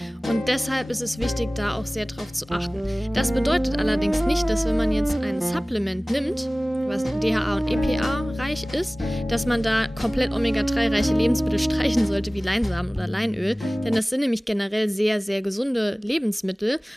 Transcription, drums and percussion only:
0.24 brush sweep, snare, hi-hat pedal
1.21 brush sweep, snare
2.18 brush sweep, snare, hi-hat pedal
3.15 brush sweep
4.13 brush sweep, snare, hi-hat pedal
5.09 brush sweep, snare
6.07 brush sweep, snare, hi-hat pedal
7.05 brush sweep, snare
8.02 brush sweep, snare, hi-hat pedal
8.68 snare
9.01 brush sweep
10.00 brush sweep, snare, hi-hat pedal
10.99 brush sweep, snare
11.97 brush sweep, snare, hi-hat pedal
12.63 snare
12.95 brush sweep
13.93 brush sweep, snare, hi-hat pedal

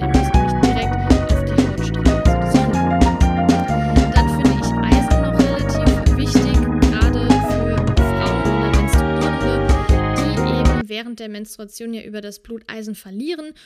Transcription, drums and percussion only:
0.14 kick, snare, closed hi-hat
0.34 kick, closed hi-hat
0.63 snare, closed hi-hat
0.82 closed hi-hat
1.10 kick, snare, closed hi-hat
1.29 kick, closed hi-hat
1.58 snare, closed hi-hat
1.78 closed hi-hat
2.05 kick, snare, closed hi-hat
2.25 kick, closed hi-hat
2.54 snare, closed hi-hat
2.74 closed hi-hat
3.01 kick, snare, closed hi-hat
3.20 kick, closed hi-hat
3.49 snare, closed hi-hat
3.68 closed hi-hat
3.96 kick, snare, closed hi-hat
4.16 kick, closed hi-hat
4.45 snare, closed hi-hat
4.64 closed hi-hat
4.92 kick, snare, closed hi-hat
5.10 kick, closed hi-hat
5.39 snare, closed hi-hat
5.59 closed hi-hat
5.86 kick, snare, closed hi-hat
6.06 kick, closed hi-hat
6.35 snare, closed hi-hat
6.54 kick, closed hi-hat
6.82 kick, snare, closed hi-hat
7.01 kick, closed hi-hat
7.30 snare, closed hi-hat
7.49 snare
7.78 mid tom
7.87 floor tom
7.97 kick, closed hi-hat
8.26 cross-stick, closed hi-hat
8.45 closed hi-hat
8.73 kick, cross-stick, closed hi-hat
8.93 kick, closed hi-hat
9.21 cross-stick, closed hi-hat
9.41 closed hi-hat
9.69 kick, cross-stick, closed hi-hat
9.89 kick, closed hi-hat
10.18 cross-stick, closed hi-hat
10.37 closed hi-hat
10.65 kick, cross-stick, closed hi-hat

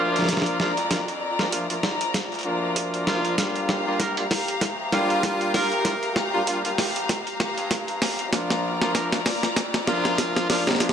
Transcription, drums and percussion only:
0.16 snare, closed hi-hat
0.22 snare
0.25 snare
0.29 kick, snare, closed hi-hat
0.33 snare
0.37 snare
0.42 snare
0.46 closed hi-hat
0.60 snare
0.77 closed hi-hat
0.91 kick, snare, closed hi-hat
1.08 closed hi-hat
1.39 snare
1.52 kick, closed hi-hat
1.70 closed hi-hat
1.83 snare
2.01 closed hi-hat
2.14 kick, snare, closed hi-hat
2.32 closed hi-hat
2.34 closed hi-hat
2.39 closed hi-hat
2.41 closed hi-hat
2.43 closed hi-hat
2.76 kick, closed hi-hat
2.94 closed hi-hat
3.07 snare
3.25 closed hi-hat
3.38 kick, snare, closed hi-hat
3.56 closed hi-hat
3.69 snare
4.00 kick, snare, closed hi-hat
4.17 closed hi-hat
4.31 snare, open hi-hat
4.48 closed hi-hat
4.61 kick, snare, closed hi-hat
4.92 snare, closed hi-hat
5.10 closed hi-hat
5.23 kick, snare, closed hi-hat
5.41 closed hi-hat
5.54 snare, open hi-hat
5.72 closed hi-hat
5.85 kick, snare, closed hi-hat
6.03 closed hi-hat
6.16 snare
6.47 kick, closed hi-hat
6.65 closed hi-hat
6.78 snare, open hi-hat
6.96 closed hi-hat
7.09 kick, snare, closed hi-hat
7.27 closed hi-hat
7.40 snare
7.58 closed hi-hat
7.71 kick, snare, closed hi-hat
7.88 closed hi-hat
8.02 snare, open hi-hat
8.19 closed hi-hat
8.33 kick, snare, closed hi-hat
8.50 snare, closed hi-hat
8.82 snare
8.95 kick, snare, closed hi-hat
9.12 snare, closed hi-hat
9.26 snare, open hi-hat
9.43 snare, closed hi-hat
9.56 kick, snare, closed hi-hat
9.74 snare, closed hi-hat
9.87 snare
10.05 snare, closed hi-hat
10.18 kick, snare, closed hi-hat
10.36 snare, closed hi-hat
10.50 snare, open hi-hat
10.67 snare, closed hi-hat
10.71 snare
10.73 snare
10.75 snare
10.77 snare
10.79 snare
10.80 kick, snare, closed hi-hat
10.89 snare

